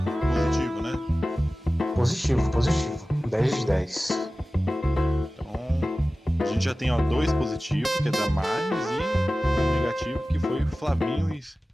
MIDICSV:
0, 0, Header, 1, 6, 480
1, 0, Start_track
1, 0, Tempo, 576369
1, 296, Time_signature, 4, 2, 24, 8
1, 9473, End_track
2, 0, Start_track
2, 0, Title_t, "Trumpet"
2, 0, Program_c, 0, 56
2, 45, Note_on_c, 0, 64, 87
2, 979, Note_off_c, 0, 64, 0
2, 6535, Note_on_c, 0, 72, 106
2, 6644, Note_off_c, 0, 72, 0
2, 6772, Note_on_c, 0, 72, 103
2, 6881, Note_off_c, 0, 72, 0
2, 7018, Note_on_c, 0, 69, 93
2, 7256, Note_on_c, 0, 66, 85
2, 7268, Note_off_c, 0, 69, 0
2, 7377, Note_on_c, 0, 69, 88
2, 7390, Note_off_c, 0, 66, 0
2, 7490, Note_on_c, 0, 72, 87
2, 7502, Note_off_c, 0, 69, 0
2, 7728, Note_off_c, 0, 72, 0
2, 7733, Note_on_c, 0, 72, 95
2, 8660, Note_off_c, 0, 72, 0
2, 9473, End_track
3, 0, Start_track
3, 0, Title_t, "Hollow-body jazz guitar"
3, 0, Program_c, 1, 26
3, 54, Note_on_c, 1, 57, 70
3, 57, Note_on_c, 1, 64, 71
3, 60, Note_on_c, 1, 66, 73
3, 63, Note_on_c, 1, 72, 72
3, 155, Note_off_c, 1, 57, 0
3, 156, Note_off_c, 1, 64, 0
3, 158, Note_off_c, 1, 66, 0
3, 160, Note_off_c, 1, 72, 0
3, 178, Note_on_c, 1, 72, 64
3, 183, Note_on_c, 1, 66, 63
3, 185, Note_on_c, 1, 64, 55
3, 190, Note_on_c, 1, 57, 52
3, 270, Note_off_c, 1, 72, 0
3, 272, Note_off_c, 1, 66, 0
3, 273, Note_off_c, 1, 64, 0
3, 275, Note_off_c, 1, 57, 0
3, 294, Note_on_c, 1, 56, 85
3, 298, Note_on_c, 1, 63, 88
3, 298, Note_on_c, 1, 65, 102
3, 301, Note_on_c, 1, 71, 92
3, 386, Note_off_c, 1, 56, 0
3, 386, Note_on_c, 1, 57, 85
3, 389, Note_off_c, 1, 63, 0
3, 389, Note_on_c, 1, 64, 88
3, 390, Note_off_c, 1, 65, 0
3, 390, Note_on_c, 1, 66, 102
3, 393, Note_off_c, 1, 71, 0
3, 393, Note_on_c, 1, 72, 92
3, 517, Note_off_c, 1, 57, 0
3, 519, Note_off_c, 1, 64, 0
3, 519, Note_off_c, 1, 66, 0
3, 521, Note_off_c, 1, 72, 0
3, 1021, Note_on_c, 1, 57, 68
3, 1025, Note_on_c, 1, 64, 62
3, 1026, Note_on_c, 1, 66, 68
3, 1029, Note_on_c, 1, 72, 69
3, 1120, Note_off_c, 1, 57, 0
3, 1121, Note_off_c, 1, 64, 0
3, 1122, Note_off_c, 1, 66, 0
3, 1124, Note_off_c, 1, 72, 0
3, 1497, Note_on_c, 1, 57, 82
3, 1501, Note_on_c, 1, 64, 91
3, 1505, Note_on_c, 1, 66, 87
3, 1505, Note_on_c, 1, 72, 85
3, 1615, Note_off_c, 1, 72, 0
3, 1622, Note_off_c, 1, 66, 0
3, 1623, Note_off_c, 1, 64, 0
3, 1625, Note_off_c, 1, 57, 0
3, 1980, Note_on_c, 1, 57, 72
3, 1980, Note_on_c, 1, 64, 74
3, 1985, Note_on_c, 1, 72, 77
3, 1986, Note_on_c, 1, 66, 70
3, 2080, Note_off_c, 1, 57, 0
3, 2080, Note_off_c, 1, 64, 0
3, 2082, Note_off_c, 1, 72, 0
3, 2083, Note_off_c, 1, 66, 0
3, 2109, Note_on_c, 1, 72, 63
3, 2112, Note_on_c, 1, 66, 58
3, 2114, Note_on_c, 1, 64, 54
3, 2119, Note_on_c, 1, 57, 47
3, 2197, Note_off_c, 1, 72, 0
3, 2198, Note_off_c, 1, 66, 0
3, 2199, Note_off_c, 1, 64, 0
3, 2201, Note_off_c, 1, 57, 0
3, 2218, Note_on_c, 1, 57, 87
3, 2222, Note_on_c, 1, 64, 92
3, 2226, Note_on_c, 1, 66, 100
3, 2229, Note_on_c, 1, 72, 98
3, 2440, Note_off_c, 1, 57, 0
3, 2442, Note_off_c, 1, 64, 0
3, 2444, Note_off_c, 1, 66, 0
3, 2446, Note_off_c, 1, 72, 0
3, 2931, Note_on_c, 1, 57, 68
3, 2934, Note_on_c, 1, 64, 71
3, 2936, Note_on_c, 1, 66, 77
3, 2939, Note_on_c, 1, 72, 81
3, 3035, Note_off_c, 1, 57, 0
3, 3037, Note_off_c, 1, 64, 0
3, 3038, Note_off_c, 1, 66, 0
3, 3039, Note_off_c, 1, 72, 0
3, 3411, Note_on_c, 1, 57, 100
3, 3416, Note_on_c, 1, 64, 99
3, 3418, Note_on_c, 1, 66, 92
3, 3420, Note_on_c, 1, 72, 94
3, 3527, Note_off_c, 1, 72, 0
3, 3532, Note_off_c, 1, 66, 0
3, 3534, Note_off_c, 1, 64, 0
3, 3543, Note_off_c, 1, 57, 0
3, 3890, Note_on_c, 1, 57, 72
3, 3895, Note_on_c, 1, 64, 71
3, 3897, Note_on_c, 1, 66, 75
3, 3900, Note_on_c, 1, 72, 66
3, 3995, Note_off_c, 1, 57, 0
3, 3998, Note_off_c, 1, 64, 0
3, 3998, Note_off_c, 1, 66, 0
3, 4000, Note_off_c, 1, 72, 0
3, 4019, Note_on_c, 1, 72, 65
3, 4025, Note_on_c, 1, 66, 57
3, 4028, Note_on_c, 1, 64, 58
3, 4032, Note_on_c, 1, 57, 53
3, 4112, Note_off_c, 1, 72, 0
3, 4115, Note_off_c, 1, 66, 0
3, 4116, Note_off_c, 1, 64, 0
3, 4118, Note_off_c, 1, 57, 0
3, 4131, Note_on_c, 1, 57, 89
3, 4135, Note_on_c, 1, 64, 92
3, 4136, Note_on_c, 1, 66, 85
3, 4140, Note_on_c, 1, 72, 101
3, 4357, Note_off_c, 1, 57, 0
3, 4359, Note_off_c, 1, 64, 0
3, 4360, Note_off_c, 1, 66, 0
3, 4361, Note_off_c, 1, 72, 0
3, 4850, Note_on_c, 1, 57, 58
3, 4853, Note_on_c, 1, 64, 64
3, 4857, Note_on_c, 1, 72, 68
3, 4858, Note_on_c, 1, 66, 68
3, 4955, Note_off_c, 1, 57, 0
3, 4956, Note_off_c, 1, 64, 0
3, 4959, Note_off_c, 1, 66, 0
3, 4959, Note_off_c, 1, 72, 0
3, 5328, Note_on_c, 1, 57, 76
3, 5333, Note_on_c, 1, 64, 77
3, 5336, Note_on_c, 1, 66, 93
3, 5337, Note_on_c, 1, 72, 85
3, 5447, Note_off_c, 1, 72, 0
3, 5449, Note_off_c, 1, 66, 0
3, 5453, Note_off_c, 1, 64, 0
3, 5504, Note_off_c, 1, 57, 0
3, 5814, Note_on_c, 1, 57, 67
3, 5817, Note_on_c, 1, 64, 78
3, 5821, Note_on_c, 1, 66, 76
3, 5823, Note_on_c, 1, 72, 76
3, 5917, Note_off_c, 1, 57, 0
3, 5918, Note_off_c, 1, 64, 0
3, 5920, Note_off_c, 1, 66, 0
3, 5921, Note_off_c, 1, 72, 0
3, 5937, Note_on_c, 1, 72, 68
3, 5941, Note_on_c, 1, 66, 67
3, 5943, Note_on_c, 1, 64, 53
3, 5946, Note_on_c, 1, 57, 57
3, 6030, Note_off_c, 1, 72, 0
3, 6032, Note_off_c, 1, 66, 0
3, 6033, Note_off_c, 1, 64, 0
3, 6035, Note_off_c, 1, 57, 0
3, 6053, Note_on_c, 1, 57, 86
3, 6054, Note_on_c, 1, 64, 85
3, 6059, Note_on_c, 1, 72, 83
3, 6060, Note_on_c, 1, 66, 93
3, 6277, Note_off_c, 1, 57, 0
3, 6278, Note_off_c, 1, 64, 0
3, 6280, Note_off_c, 1, 72, 0
3, 6281, Note_off_c, 1, 66, 0
3, 6772, Note_on_c, 1, 57, 60
3, 6772, Note_on_c, 1, 64, 57
3, 6776, Note_on_c, 1, 66, 68
3, 6778, Note_on_c, 1, 72, 75
3, 6875, Note_off_c, 1, 57, 0
3, 6875, Note_off_c, 1, 64, 0
3, 6877, Note_off_c, 1, 66, 0
3, 6878, Note_off_c, 1, 72, 0
3, 7256, Note_on_c, 1, 57, 70
3, 7258, Note_on_c, 1, 64, 81
3, 7260, Note_on_c, 1, 66, 86
3, 7263, Note_on_c, 1, 72, 83
3, 7375, Note_off_c, 1, 72, 0
3, 7378, Note_off_c, 1, 66, 0
3, 7380, Note_off_c, 1, 64, 0
3, 7385, Note_off_c, 1, 57, 0
3, 7728, Note_on_c, 1, 57, 62
3, 7730, Note_on_c, 1, 64, 68
3, 7735, Note_on_c, 1, 66, 64
3, 7736, Note_on_c, 1, 72, 72
3, 7832, Note_off_c, 1, 57, 0
3, 7834, Note_off_c, 1, 64, 0
3, 7836, Note_off_c, 1, 66, 0
3, 7836, Note_off_c, 1, 72, 0
3, 7857, Note_on_c, 1, 72, 64
3, 7861, Note_on_c, 1, 66, 63
3, 7866, Note_on_c, 1, 64, 54
3, 7867, Note_on_c, 1, 57, 49
3, 7949, Note_off_c, 1, 72, 0
3, 7951, Note_off_c, 1, 66, 0
3, 7953, Note_off_c, 1, 64, 0
3, 7954, Note_off_c, 1, 57, 0
3, 7968, Note_on_c, 1, 57, 86
3, 7970, Note_on_c, 1, 64, 93
3, 7976, Note_on_c, 1, 66, 103
3, 7977, Note_on_c, 1, 72, 102
3, 8193, Note_off_c, 1, 57, 0
3, 8195, Note_off_c, 1, 64, 0
3, 8198, Note_off_c, 1, 66, 0
3, 8198, Note_off_c, 1, 72, 0
3, 8688, Note_on_c, 1, 57, 63
3, 8693, Note_on_c, 1, 64, 80
3, 8697, Note_on_c, 1, 66, 72
3, 8699, Note_on_c, 1, 72, 73
3, 8792, Note_off_c, 1, 57, 0
3, 8794, Note_off_c, 1, 64, 0
3, 8796, Note_off_c, 1, 66, 0
3, 8797, Note_off_c, 1, 72, 0
3, 9166, Note_on_c, 1, 57, 86
3, 9172, Note_on_c, 1, 64, 92
3, 9174, Note_on_c, 1, 66, 91
3, 9176, Note_on_c, 1, 72, 97
3, 9297, Note_off_c, 1, 72, 0
3, 9298, Note_off_c, 1, 57, 0
3, 9299, Note_off_c, 1, 66, 0
3, 9301, Note_off_c, 1, 64, 0
3, 9473, End_track
4, 0, Start_track
4, 0, Title_t, "Fingered electric bass"
4, 0, Program_c, 2, 33
4, 189, Note_on_c, 2, 37, 91
4, 274, Note_off_c, 2, 37, 0
4, 301, Note_on_c, 2, 38, 95
4, 484, Note_off_c, 2, 38, 0
4, 909, Note_on_c, 2, 40, 92
4, 994, Note_off_c, 2, 40, 0
4, 1147, Note_on_c, 2, 38, 90
4, 1233, Note_off_c, 2, 38, 0
4, 1385, Note_on_c, 2, 40, 92
4, 1472, Note_off_c, 2, 40, 0
4, 1629, Note_on_c, 2, 42, 77
4, 1714, Note_off_c, 2, 42, 0
4, 1866, Note_on_c, 2, 38, 76
4, 1952, Note_off_c, 2, 38, 0
4, 1981, Note_on_c, 2, 36, 95
4, 2078, Note_off_c, 2, 36, 0
4, 2107, Note_on_c, 2, 37, 88
4, 2193, Note_off_c, 2, 37, 0
4, 2223, Note_on_c, 2, 38, 115
4, 2319, Note_off_c, 2, 38, 0
4, 2587, Note_on_c, 2, 50, 93
4, 2674, Note_off_c, 2, 50, 0
4, 2829, Note_on_c, 2, 50, 106
4, 2915, Note_off_c, 2, 50, 0
4, 3070, Note_on_c, 2, 38, 96
4, 3155, Note_off_c, 2, 38, 0
4, 3790, Note_on_c, 2, 42, 87
4, 3876, Note_off_c, 2, 42, 0
4, 4028, Note_on_c, 2, 37, 84
4, 4114, Note_off_c, 2, 37, 0
4, 4139, Note_on_c, 2, 38, 103
4, 4324, Note_off_c, 2, 38, 0
4, 4743, Note_on_c, 2, 40, 89
4, 4831, Note_off_c, 2, 40, 0
4, 4985, Note_on_c, 2, 38, 87
4, 5072, Note_off_c, 2, 38, 0
4, 5224, Note_on_c, 2, 40, 87
4, 5312, Note_off_c, 2, 40, 0
4, 5463, Note_on_c, 2, 42, 80
4, 5551, Note_off_c, 2, 42, 0
4, 5702, Note_on_c, 2, 38, 87
4, 5790, Note_off_c, 2, 38, 0
4, 5816, Note_on_c, 2, 38, 84
4, 5942, Note_off_c, 2, 38, 0
4, 5942, Note_on_c, 2, 37, 82
4, 6030, Note_off_c, 2, 37, 0
4, 6052, Note_on_c, 2, 38, 96
4, 6152, Note_off_c, 2, 38, 0
4, 6421, Note_on_c, 2, 50, 98
4, 6509, Note_off_c, 2, 50, 0
4, 6657, Note_on_c, 2, 50, 92
4, 6747, Note_off_c, 2, 50, 0
4, 6896, Note_on_c, 2, 38, 90
4, 6986, Note_off_c, 2, 38, 0
4, 7617, Note_on_c, 2, 42, 87
4, 7706, Note_off_c, 2, 42, 0
4, 7858, Note_on_c, 2, 37, 97
4, 7947, Note_off_c, 2, 37, 0
4, 7974, Note_on_c, 2, 38, 92
4, 8160, Note_off_c, 2, 38, 0
4, 8580, Note_on_c, 2, 40, 79
4, 8667, Note_off_c, 2, 40, 0
4, 8822, Note_on_c, 2, 38, 100
4, 8909, Note_off_c, 2, 38, 0
4, 9060, Note_on_c, 2, 40, 103
4, 9147, Note_off_c, 2, 40, 0
4, 9304, Note_on_c, 2, 42, 73
4, 9389, Note_off_c, 2, 42, 0
4, 9473, End_track
5, 0, Start_track
5, 0, Title_t, "Muted fingered electric bass strokes"
5, 670, Note_on_c, 9, 29, 49
5, 754, Note_off_c, 9, 29, 0
5, 782, Note_on_c, 9, 29, 48
5, 865, Note_off_c, 9, 29, 0
5, 1258, Note_on_c, 9, 29, 49
5, 1341, Note_off_c, 9, 29, 0
5, 2460, Note_on_c, 9, 29, 42
5, 2544, Note_off_c, 9, 29, 0
5, 2701, Note_on_c, 9, 29, 50
5, 2784, Note_off_c, 9, 29, 0
5, 3664, Note_on_c, 9, 29, 43
5, 3748, Note_off_c, 9, 29, 0
5, 4507, Note_on_c, 9, 29, 48
5, 4590, Note_off_c, 9, 29, 0
5, 4616, Note_on_c, 9, 29, 53
5, 4699, Note_off_c, 9, 29, 0
5, 5099, Note_on_c, 9, 29, 44
5, 5183, Note_off_c, 9, 29, 0
5, 6292, Note_on_c, 9, 29, 41
5, 6376, Note_off_c, 9, 29, 0
5, 6531, Note_on_c, 9, 29, 46
5, 6615, Note_off_c, 9, 29, 0
5, 7493, Note_on_c, 9, 29, 46
5, 7576, Note_off_c, 9, 29, 0
5, 8342, Note_on_c, 9, 29, 47
5, 8425, Note_off_c, 9, 29, 0
5, 8455, Note_on_c, 9, 29, 51
5, 8538, Note_off_c, 9, 29, 0
5, 8931, Note_on_c, 9, 29, 47
5, 9014, Note_off_c, 9, 29, 0
5, 9473, End_track
6, 0, Start_track
6, 0, Title_t, "Muted hollow-body jazz guitar strokes"
6, 660, Note_on_c, 9, 29, 42
6, 743, Note_off_c, 9, 29, 0
6, 780, Note_on_c, 9, 29, 50
6, 864, Note_off_c, 9, 29, 0
6, 1149, Note_on_c, 9, 29, 47
6, 1232, Note_off_c, 9, 29, 0
6, 1387, Note_on_c, 9, 29, 42
6, 1471, Note_off_c, 9, 29, 0
6, 1625, Note_on_c, 9, 29, 43
6, 1709, Note_off_c, 9, 29, 0
6, 1744, Note_on_c, 9, 29, 37
6, 1827, Note_off_c, 9, 29, 0
6, 1869, Note_on_c, 9, 29, 41
6, 1952, Note_off_c, 9, 29, 0
6, 2582, Note_on_c, 9, 29, 53
6, 2665, Note_off_c, 9, 29, 0
6, 2695, Note_on_c, 9, 29, 40
6, 2778, Note_off_c, 9, 29, 0
6, 3060, Note_on_c, 9, 29, 48
6, 3144, Note_off_c, 9, 29, 0
6, 3302, Note_on_c, 9, 29, 42
6, 3385, Note_off_c, 9, 29, 0
6, 3537, Note_on_c, 9, 29, 47
6, 3620, Note_off_c, 9, 29, 0
6, 3653, Note_on_c, 9, 29, 37
6, 3736, Note_off_c, 9, 29, 0
6, 3784, Note_on_c, 9, 29, 51
6, 3867, Note_off_c, 9, 29, 0
6, 4502, Note_on_c, 9, 29, 40
6, 4585, Note_off_c, 9, 29, 0
6, 4616, Note_on_c, 9, 29, 43
6, 4700, Note_off_c, 9, 29, 0
6, 4982, Note_on_c, 9, 29, 41
6, 5065, Note_off_c, 9, 29, 0
6, 5219, Note_on_c, 9, 29, 37
6, 5302, Note_off_c, 9, 29, 0
6, 5457, Note_on_c, 9, 29, 44
6, 5540, Note_off_c, 9, 29, 0
6, 5574, Note_on_c, 9, 29, 41
6, 5657, Note_off_c, 9, 29, 0
6, 5700, Note_on_c, 9, 29, 40
6, 5783, Note_off_c, 9, 29, 0
6, 6420, Note_on_c, 9, 29, 49
6, 6503, Note_off_c, 9, 29, 0
6, 6532, Note_on_c, 9, 29, 44
6, 6616, Note_off_c, 9, 29, 0
6, 6907, Note_on_c, 9, 29, 37
6, 6990, Note_off_c, 9, 29, 0
6, 7141, Note_on_c, 9, 29, 43
6, 7225, Note_off_c, 9, 29, 0
6, 7385, Note_on_c, 9, 29, 50
6, 7468, Note_off_c, 9, 29, 0
6, 7495, Note_on_c, 9, 29, 36
6, 7578, Note_off_c, 9, 29, 0
6, 7619, Note_on_c, 9, 29, 54
6, 7702, Note_off_c, 9, 29, 0
6, 8338, Note_on_c, 9, 29, 43
6, 8421, Note_off_c, 9, 29, 0
6, 8456, Note_on_c, 9, 29, 45
6, 8539, Note_off_c, 9, 29, 0
6, 8820, Note_on_c, 9, 29, 52
6, 8903, Note_off_c, 9, 29, 0
6, 8930, Note_on_c, 9, 29, 47
6, 9013, Note_off_c, 9, 29, 0
6, 9063, Note_on_c, 9, 29, 41
6, 9146, Note_off_c, 9, 29, 0
6, 9307, Note_on_c, 9, 29, 56
6, 9390, Note_off_c, 9, 29, 0
6, 9415, Note_on_c, 9, 29, 37
6, 9473, Note_off_c, 9, 29, 0
6, 9473, End_track
0, 0, End_of_file